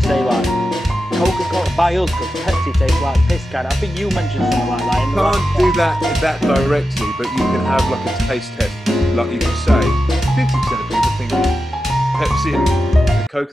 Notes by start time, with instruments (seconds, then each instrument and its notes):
0.03 upright bass D#2, grand piano G3 B3 D4 F#4, kick, ride
0.30 grand piano F#3 A#3 C#4 F4, snare
0.44 upright bass A#2, grand piano A#5, kick, hi-hat pedal, ride
0.71 snare
0.85 upright bass G#2, kick, ride
0.90 grand piano C6
1.11 grand piano F#3 A#3 C4 F4, snare
1.25 upright bass F#2, kick, hi-hat pedal, ride
1.31 grand piano A#5
1.39 snare
1.52 snare
1.65 upright bass C#2, kick, ride
2.07 upright bass D#2, kick, hi-hat pedal, ride
2.13 grand piano B5
2.21 snare
2.34 snare
2.48 upright bass F2, kick, snare, ride
2.53 grand piano C#6
2.74 kick, ride
2.88 upright bass D#2, kick, snare, hi-hat pedal, ride
2.92 grand piano B5
3.15 kick, ride
3.29 upright bass F2, kick, ride
3.70 upright bass C#2, kick, hi-hat pedal, ride
3.96 ride
4.10 upright bass G#1, kick, ride
4.16 grand piano F5
4.38 grand piano F3 A#3 B3 D#4 F#5
4.51 upright bass A#1, kick, hi-hat pedal, ride
4.57 grand piano G#5
4.78 grand piano A#5, ride
4.92 upright bass G#1, kick, ride
4.97 grand piano C6
5.22 grand piano C#6
5.33 upright bass F#1, kick, hi-hat pedal, ride
5.37 grand piano C6
5.60 grand piano B5, ride
5.74 upright bass G#1, kick, ride
5.79 grand piano A#5
6.01 grand piano F5, snare
6.15 upright bass A#1, kick, hi-hat pedal, ride
6.41 grand piano F#3 A#3 C4 D#4, ride
6.56 upright bass C2, kick, ride
6.96 upright bass D#2, kick, hi-hat pedal, ride
7.01 grand piano C#6
7.24 grand piano B5, ride
7.35 upright bass F2, grand piano F#3 A3 C4 B5, kick, ride
7.40 grand piano D#4 C6
7.65 grand piano A#5
7.79 upright bass F#2, grand piano A5, kick, hi-hat pedal, ride
8.06 grand piano F5, snare
8.19 upright bass A#2, kick, ride
8.60 upright bass G#2, kick, hi-hat pedal, ride
8.86 grand piano G#3 C4 C#4 F4, ride
9.01 upright bass F2, kick
9.41 upright bass D#2, kick, snare, hi-hat pedal, ride
9.45 grand piano D#6
9.68 grand piano G#3 C4 C#4 F4 C6, kick, ride
9.81 upright bass C#2, kick, ride
9.86 grand piano C#6
10.09 grand piano F5, snare
10.22 upright bass C2, kick, hi-hat pedal, ride
10.28 grand piano G#5
10.49 ride
10.54 grand piano C6
10.63 upright bass A#1, kick, ride
10.67 grand piano C#6
10.90 grand piano A#5, snare
11.03 upright bass G#1, kick, hi-hat pedal, ride
11.29 grand piano G3 C4 C#4 F4 F#5, ride
11.44 upright bass D#2, kick, ride
11.49 grand piano G5
11.73 grand piano G#5
11.85 upright bass C2, kick, hi-hat pedal, ride
11.90 grand piano A#5
12.14 grand piano C6
12.25 upright bass C#2, kick, ride
12.31 grand piano C#6
12.52 grand piano G3 C4 C#4 F4 A#5
12.66 upright bass F2, kick, hi-hat pedal, ride
12.71 grand piano G5
12.93 grand piano D#5, muted upright bass stroke, kick
13.07 upright bass G#2, grand piano F5, kick, ride